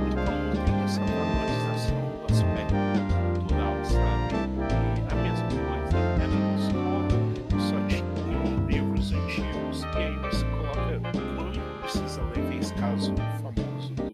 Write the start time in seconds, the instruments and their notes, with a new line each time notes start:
Already playing: upright bass C2, hollow-body jazz guitar A#2 G#3 D4 G4, trombone section C3 F3 G#3 A#3 C4 D#4 F4, trumpet section C4 F4 G#4 D#5
0.14 trombone section G#3 D4 F4, trumpet section D4 G#4 C5 F5
0.26 upright bass D2, hollow-body jazz guitar A#2 G#3 D4 G4, kick, ride
0.53 trombone section G#3 D4 G4, trumpet section F4 C5 D5 G5, snare
0.66 upright bass G2, hollow-body jazz guitar A#2 G#3 D4 G4, trombone section G#3 D4 G4, trumpet section F4 C5 D5 G5, kick, hi-hat pedal, ride
0.95 trombone section C3 D#3 A3, trumpet section G4 C5 D#5 A5
1.07 upright bass F2, hollow-body jazz guitar F2 D#3 A3 D4, trombone section D#3 A3 D#4 G4, kick, snare, ride
1.33 muted upright bass stroke, kick
1.48 hollow-body jazz guitar F2 D#3 A3 D4, upright bass A#2, kick, hi-hat pedal, ride
1.74 ride
1.88 hollow-body jazz guitar F2 D#3 A3 D4, upright bass C3, kick, ride
2.14 muted upright bass stroke
2.28 hollow-body jazz guitar F2 D#3 A3 D4, upright bass A2, trombone section C3 D#3 A3, trumpet section G4 C5 D#5 A5, kick, hi-hat pedal, ride
2.41 upright bass F2
2.55 upright bass D#2, snare
2.69 upright bass G2, hollow-body jazz guitar G2 F3 A#3 D4, trombone section G3 A#3 D4 F4 G4, trumpet section F4 A#4 D5 G5, kick, ride
2.94 trombone section A#3 D4 F4, trumpet section D4 G4 A#4 F5, snare, ride
3.09 upright bass F2, hollow-body jazz guitar G2 F3 A#3 D4, hi-hat pedal
3.35 ride
3.49 upright bass D2, hollow-body jazz guitar G2 F3 A#3 D4, trombone section A#3 D4 G4, trumpet section F4 A#4 D5 G5, kick, ride
3.89 upright bass A#1, hollow-body jazz guitar G2 F3 A#3 D4, trombone section D3 F3 A#3, trumpet section G4 D5 F5 A#5, kick, hi-hat pedal, ride
4.29 upright bass C2, trombone section A#2 E3 A3 C4 E4, hollow-body jazz guitar C3 A#3 E4 A4, trumpet section G4 D5 E5 A5, kick, ride
4.57 trombone section A#3 E4 G4, trumpet section E4 A#4 D5 G5
4.69 upright bass A1, hollow-body jazz guitar C3 A#3 E4 A4, kick, hi-hat pedal, ride
4.96 ride
5.09 upright bass A#1, trombone section A#2 E3 A3, hollow-body jazz guitar C3 A#3 E4 A4, trumpet section G4 D5 E5 A5, kick, ride
5.50 upright bass D2, hollow-body jazz guitar C3 A#3 E4 A4, trombone section A#3 E4 G4, trumpet section E4 A#4 G5, kick, hi-hat pedal, ride
5.54 trumpet section D5
5.90 upright bass F2, hollow-body jazz guitar F2 D#3 A3 D4, trombone section G3 A3 C4 D#4 F4, trumpet section D#4 A4 C5 F5, kick, ride
6.16 trombone section A3 C4 D#4, trumpet section C4 G4 A4 D#5, kick, crash
6.30 hollow-body jazz guitar F2 D#3 A3 D4, upright bass G2, hi-hat pedal
6.58 trombone section A3 C4 D#4, trumpet section C4 G4 A4 D#5
6.70 upright bass F#2, trombone section C3 F#3 A3 D4, hollow-body jazz guitar D3 A3 C4, trumpet section C4 F#4 A4 D5, kick, ride
6.74 hollow-body jazz guitar F#4
7.10 upright bass A2, hollow-body jazz guitar D3 A3 C4 F#4, kick, hi-hat pedal, ride
7.35 muted upright bass stroke, ride
7.50 upright bass G2, hollow-body jazz guitar G2 F3 A#3 D4, trombone section D3 F3 G3 A#3 D4 F4, trumpet section A#3 F4 G4 D5, kick, ride
7.90 upright bass F2, hollow-body jazz guitar G2 F3 A#3 D4, kick, hi-hat pedal, ride
8.16 trombone section G3 A#3 E4, trumpet section G4 A#4 E5, snare, ride
8.20 trumpet section D4
8.31 upright bass C2, hollow-body jazz guitar C3 A#3 E4 A4, trombone section G3 A#3 E4
8.44 snare
8.57 floor tom
8.71 upright bass G2, hollow-body jazz guitar C3 A#3 E4 A4, snare, hi-hat pedal
8.97 kick, crash
9.11 upright bass F2, hollow-body jazz guitar F2 D#3 A3 D4, saxophone section C4 G4 A4 D5, kick
9.25 upright bass D#2
9.37 upright bass C2, saxophone section A3 D#4 G4 C5, snare, ride
9.52 upright bass D#2, hollow-body jazz guitar F2 D#3 A3 D4, grand piano A3 C4 D4 D#4 G4, hi-hat pedal
9.79 trumpet section G4 A4 D5 D#5
9.92 upright bass C2, hollow-body jazz guitar F2 D#3 A3 D4, saxophone section C4 G4 A4 D#5, kick, ride
10.23 saxophone section C4 G4 A4 D5
10.32 upright bass A1, hollow-body jazz guitar F2 D#3 A3 D4, kick, snare, hi-hat pedal, ride
10.63 saxophone section C4 G4 A4 D5
10.73 upright bass A#1, hollow-body jazz guitar A#2 G#3 D4 G4, saxophone section C4 F4 G#4 D5, kick, ride
11.03 saxophone section G#3 D4 F4 C5
11.13 upright bass C2, hollow-body jazz guitar A#2 G#3 D4 G4, grand piano G#3 C4 D4 F4 G4, saxophone section C4, kick, snare, hi-hat pedal, ride
11.17 saxophone section F3 D4 G#4
11.40 ride
11.54 upright bass D2, hollow-body jazz guitar A#2 G#3 D4, saxophone section F3 C4 D4 G#4, kick, ride
11.58 hollow-body jazz guitar G4
11.81 trumpet section G#4 C5 D5 G5, muted upright bass stroke
11.94 upright bass D#2, hollow-body jazz guitar A#2 G#3 D4 G4, saxophone section F3 C4 D4 G4, kick, snare, hi-hat pedal, ride
12.21 kick
12.35 upright bass F2, hollow-body jazz guitar F2 D#3 A3 D4, saxophone section G3 C4 D#4 A4, grand piano A3 C4 D4 D#4 G4, kick, ride
12.62 saxophone section A3 D#4 G4 C5, snare, ride
12.75 hollow-body jazz guitar F2 D#3 A3 D4, upright bass G2, hi-hat pedal
13.02 grand piano A3 C4 D4 D#4 G4
13.16 hollow-body jazz guitar F2 D#3 A3 D4, upright bass A2, trumpet section A4 D5 D#5 G5, kick, ride
13.57 hollow-body jazz guitar F2 D#3 A3 D4, upright bass C3, kick, snare, hi-hat pedal, ride
13.83 ride
13.97 upright bass C2, hollow-body jazz guitar C3 A#3 D#4 G4, grand piano A#3 C4 D4 D#4 G4, kick, ride